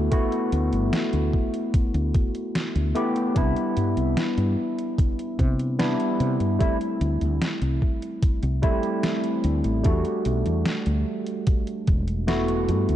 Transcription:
0.00 0.11 A3 medium
0.00 0.12 B3 medium
0.00 0.12 E4 medium
0.00 0.13 F#4 medium
0.11 0.28 A3 medium
0.11 0.29 B3 medium
0.11 0.29 E4 medium
0.11 0.29 F#4 medium
0.11 kick loud
0.11 closed hi-hat medium
0.32 closed hi-hat soft
0.52 0.70 D2 medium
0.52 closed hi-hat medium
0.73 0.90 G1 medium
0.73 closed hi-hat soft
0.93 snare loud
0.93 closed hi-hat medium
1.13 1.30 D2 medium
1.13 closed hi-hat soft
1.34 kick medium
1.54 closed hi-hat soft
1.74 kick loud
1.74 closed hi-hat medium
1.94 2.11 D2 medium
1.94 closed hi-hat soft
2.15 kick loud
2.15 closed hi-hat medium
2.35 closed hi-hat soft
2.55 snare loud
2.55 closed hi-hat medium
2.76 2.93 D2 medium
2.76 closed hi-hat soft
2.95 3.31 A3 medium
2.95 3.31 B3 medium
2.95 3.31 E4 medium
2.95 3.32 G4 loud
2.95 closed hi-hat medium
3.16 closed hi-hat soft
3.34 3.53 C2 medium
3.34 5.74 G3 medium
3.34 5.74 B3 medium
3.34 5.75 D4 medium
3.34 5.75 E4 medium
3.34 kick loud
3.34 closed hi-hat medium
3.56 closed hi-hat soft
3.77 3.94 G2 medium
3.77 closed hi-hat medium
3.97 4.14 C2 medium
3.97 closed hi-hat soft
4.17 snare loud
4.17 closed hi-hat medium
4.38 4.55 G2 medium
4.38 closed hi-hat soft
4.79 closed hi-hat soft
4.98 kick loud
4.98 closed hi-hat medium
5.19 closed hi-hat soft
5.39 5.95 C3 medium
5.39 kick loud
5.39 closed hi-hat medium
5.59 closed hi-hat soft
5.78 6.55 G3 medium
5.78 6.55 B3 medium
5.78 6.56 D4 medium
5.78 6.56 E4 medium
5.78 snare loud
5.78 closed hi-hat medium
6.00 closed hi-hat soft
6.20 6.37 C3 medium
6.20 closed hi-hat medium
6.40 6.57 G2 medium
6.40 closed hi-hat soft
6.59 6.76 G3 medium
6.59 6.77 A3 medium
6.59 6.77 C4 medium
6.59 6.77 E4 medium
6.59 kick loud
6.59 closed hi-hat medium
6.81 closed hi-hat soft
7.01 7.18 D2 medium
7.01 closed hi-hat medium
7.21 7.39 D2 medium
7.21 closed hi-hat soft
7.42 snare loud
7.42 closed hi-hat medium
7.62 7.79 C2 medium
7.62 closed hi-hat soft
7.82 kick medium
8.03 closed hi-hat soft
8.23 kick loud
8.23 closed hi-hat medium
8.43 8.60 C2 medium
8.43 closed hi-hat soft
8.62 8.79 G3 medium
8.62 8.80 A3 medium
8.62 8.80 C4 medium
8.62 8.80 E4 loud
8.62 kick loud
8.62 closed hi-hat medium
8.83 closed hi-hat soft
9.03 snare loud
9.03 closed hi-hat medium
9.24 closed hi-hat soft
9.44 9.62 D2 medium
9.44 closed hi-hat medium
9.64 9.82 A1 medium
9.64 closed hi-hat soft
9.84 10.02 E2 loud
9.84 12.23 G3 medium
9.84 12.23 A3 medium
9.84 12.24 D4 medium
9.84 12.24 F#4 medium
9.84 kick loud
9.84 closed hi-hat medium
10.05 closed hi-hat soft
10.25 10.43 B1 medium
10.25 closed hi-hat medium
10.46 10.63 E2 medium
10.46 closed hi-hat soft
10.65 snare loud
10.65 closed hi-hat medium
10.86 11.03 D2 medium
10.86 closed hi-hat soft
11.26 closed hi-hat soft
11.47 kick loud
11.47 closed hi-hat medium
11.67 closed hi-hat soft
11.87 12.70 E1 medium
11.87 kick loud
11.87 closed hi-hat medium
12.08 closed hi-hat soft
12.27 12.95 A3 medium
12.27 12.95 B3 medium
12.27 12.95 E4 medium
12.27 12.95 F#4 loud
12.27 snare loud
12.27 closed hi-hat medium
12.48 closed hi-hat soft
12.69 12.86 G2 medium
12.69 closed hi-hat medium
12.89 12.95 D2 medium
12.89 closed hi-hat soft

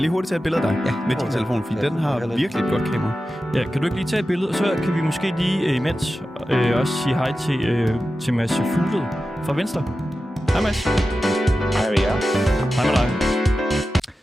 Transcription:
0.00 0.53 G3 medium
0.00 0.53 B3 medium
0.00 0.54 D4 medium
0.00 0.54 E4 medium
0.00 0.54 F#4 medium
0.55 2.51 G3 medium
0.55 2.51 B3 medium
0.55 2.52 C4 medium
0.55 2.52 D4 medium
0.55 2.52 E4 medium
2.54 4.50 G3 medium
2.54 4.50 B3 medium
2.54 4.50 D4 medium
2.54 4.50 F#4 medium
2.54 4.51 A4 medium
2.68 muted conga soft
2.79 high conga medium
2.93 muted conga medium
3.29 muted conga soft
3.42 high conga medium
3.54 muted conga medium
3.66 low conga medium
3.91 muted conga soft
3.91 low conga medium
4.03 high conga medium
4.16 muted conga medium
4.52 6.48 F#3 medium
4.52 6.48 C4 medium
4.52 6.49 D4 medium
4.52 6.49 E4 medium
4.52 6.49 A4 medium
4.52 muted conga soft
4.77 muted conga medium
4.77 high conga medium
5.15 muted conga soft
5.40 muted conga medium
5.40 high conga medium
5.77 muted conga soft
5.90 low conga medium
6.02 muted conga medium
6.02 high conga medium
6.39 muted conga soft
6.51 8.46 G3 medium
6.51 8.47 B3 medium
6.51 8.47 D4 medium
6.51 8.47 E4 medium
6.51 8.47 F#4 medium
6.64 muted conga medium
6.76 high conga medium
7.01 muted conga soft
7.26 muted conga medium
7.39 high conga medium
7.63 muted conga soft
7.63 low conga medium
7.87 muted conga medium
7.87 low conga medium
8.00 high conga medium
8.25 muted conga soft
8.49 10.45 G3 medium
8.49 10.45 B3 medium
8.49 10.45 C4 medium
8.49 10.46 D4 medium
8.49 10.46 E4 medium
8.49 muted conga medium
8.75 high conga medium
8.87 muted conga soft
9.12 muted conga medium
9.37 high conga medium
9.49 muted conga medium
9.74 muted conga medium
9.87 low conga medium
9.99 high conga medium
10.12 muted conga soft
10.36 muted conga medium
10.48 10.58 G1 loud
10.48 10.60 A3 medium
10.48 10.60 D4 medium
10.48 10.60 F#4 medium
10.48 10.61 G4 medium
10.48 10.61 B4 loud
10.48 kick loud
10.48 closed hi-hat medium
10.48 crash loud
10.61 10.81 D1 medium
10.61 closed hi-hat soft
10.73 open hi-hat loud
10.85 11.05 G1 medium
10.85 11.19 A3 medium
10.85 11.20 D4 medium
10.85 11.20 F#4 medium
10.85 11.20 G4 medium
10.85 11.20 B4 medium
10.98 kick loud
10.98 snare loud
10.98 closed hi-hat medium
11.10 11.20 B1 medium
11.10 closed hi-hat soft
11.23 11.33 G2 loud
11.23 11.57 A3 medium
11.23 11.57 D4 medium
11.23 11.57 F#4 medium
11.23 11.57 G4 medium
11.23 11.57 B4 loud
11.23 open hi-hat loud
11.35 closed hi-hat medium
11.47 11.81 G1 medium
11.47 kick loud
11.47 closed hi-hat medium
11.60 11.79 A3 medium
11.60 11.79 D4 medium
11.60 11.79 F#4 medium
11.60 11.80 G4 medium
11.60 11.80 B4 medium
11.72 open hi-hat loud
11.85 closed hi-hat medium
11.97 12.19 A3 medium
11.97 12.19 D4 medium
11.97 12.19 F#4 medium
11.97 12.19 G4 medium
11.97 12.19 B4 loud
11.97 kick loud
11.97 snare loud
11.97 closed hi-hat medium
12.10 12.19 G1 loud
12.10 closed hi-hat soft
12.21 12.31 A3 medium
12.21 12.31 D4 medium
12.21 12.31 F#4 medium
12.21 12.32 G4 medium
12.21 12.32 B4 medium
12.21 open hi-hat loud
12.34 12.44 G2 loud
12.34 12.45 A3 medium
12.34 12.45 D4 medium
12.34 12.45 F#4 medium
12.34 12.45 G4 medium
12.34 12.45 D5 medium
12.34 open hi-hat medium
12.46 12.56 D2 loud
12.46 12.59 A3 loud
12.46 12.59 D4 medium
12.46 12.59 E4 medium
12.46 12.59 F#4 medium
12.46 12.59 C5 loud
12.46 kick loud
12.46 closed hi-hat medium
12.59 12.79 C2 medium
12.59 closed hi-hat soft
12.71 open hi-hat loud
12.83 13.03 D2 medium
12.83 13.18 A3 medium
12.83 13.18 D4 medium
12.83 13.18 E4 medium
12.83 13.18 F#4 medium
12.83 13.18 C5 loud
12.96 kick loud
12.96 snare loud
12.96 closed hi-hat medium
13.09 13.18 F#2 medium
13.09 closed hi-hat soft
13.20 13.31 D1 loud
13.20 13.55 A3 medium
13.20 13.55 D4 medium
13.20 13.55 E4 medium
13.20 13.55 F#4 medium
13.20 13.55 C5 loud
13.20 open hi-hat loud
13.34 closed hi-hat medium
13.46 kick loud
13.46 closed hi-hat medium
13.58 13.77 A3 medium
13.58 13.77 D4 medium
13.58 13.78 E4 medium
13.58 13.78 F#4 medium
13.58 13.78 C5 medium
13.71 13.80 D2 loud
13.71 open hi-hat loud
13.83 closed hi-hat medium
13.95 14.00 A3 medium
13.95 14.00 D4 medium
13.95 14.00 E4 medium
13.95 14.00 F#4 medium
13.95 14.00 C5 loud
13.95 kick loud
13.95 snare loud
13.95 closed hi-hat medium

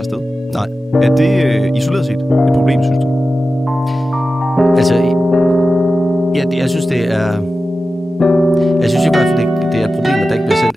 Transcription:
0.00 0.95 B2 medium
0.00 0.95 B3 medium
0.00 0.95 D4 medium
0.00 0.95 A4 medium
0.00 0.95 C#5 medium
0.93 2.13 C3 medium
0.93 2.13 C4 loud
0.93 2.14 D#4 medium
0.93 2.14 A#4 medium
0.93 2.14 D5 loud
2.30 3.86 C3 medium
2.30 3.86 C4 medium
2.30 3.86 D#4 medium
2.30 3.87 A#4 medium
2.30 2.39 D#5 medium
2.38 3.90 F5 medium
3.67 4.10 A5 medium
3.67 4.10 C6 medium
4.13 4.40 A#5 medium
4.13 4.40 D6 medium
4.41 4.84 G5 soft
4.41 4.84 A#5 medium
4.57 5.17 F3 loud
4.57 5.17 C4 medium
4.57 5.17 G4 medium
4.57 5.18 G#4 loud
4.57 5.18 D#5 loud
5.31 6.79 F3 medium
5.31 6.79 C4 medium
5.31 6.80 G4 medium
5.31 6.80 G#4 medium
5.31 6.80 D#5 medium
8.20 8.80 E3 loud
8.20 8.81 B3 loud
8.20 8.81 F#4 medium
8.20 8.81 G4 medium
8.20 8.81 D5 loud
8.94 10.42 E3 medium
8.94 10.43 G3 medium
8.94 10.43 B3 medium
8.94 10.44 E5 medium
8.94 10.43 F#5 medium
9.13 10.04 F#4 medium
10.05 10.50 G4 medium
10.51 10.70 A4 medium

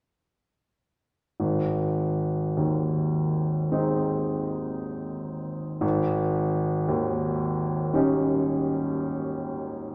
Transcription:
1.40 5.79 G#1 soft
2.57 4.36 D#2 soft
3.71 5.79 G#3 soft
3.71 5.79 C4 soft
3.71 5.79 D#4 soft
5.81 9.94 G#1 medium
6.88 8.59 D#2 soft
7.94 9.94 G3 soft
7.94 9.94 C#4 soft
7.94 9.94 D#4 soft

